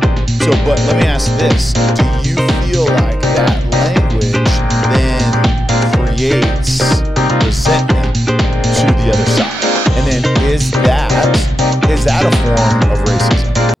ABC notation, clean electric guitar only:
X:1
M:4/4
L:1/16
Q:"Swing 16ths" 1/4=122
K:Bbmix
V:1 name="Clean electric guitar"
[DGAc]2 z [DGAc]2 z3 [DGAc]2 z6 | [EBc]2 z [EBc]2 z3 [EBc]2 z6 | [DGAc]2 z [DGAc]2 z3 [DGAc]2 z2 g2 f2 | [EBc]2 z [EBd]2 z3 [EBe]2 z6 |
[DGAc]2 z [DGAc]2 z3 [DGAc]2 z6 | [EBc]2 z [EBc]2 z3 [EBc]2 z6 | [DGAc]2 z [DGAc]2 z b2 [DGAca]2 f2 d2 d2 |]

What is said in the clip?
So, but let me ask this: Do you feel like that language then creates resentment to the other side? And then mm-hmm. is that is that a form of racism?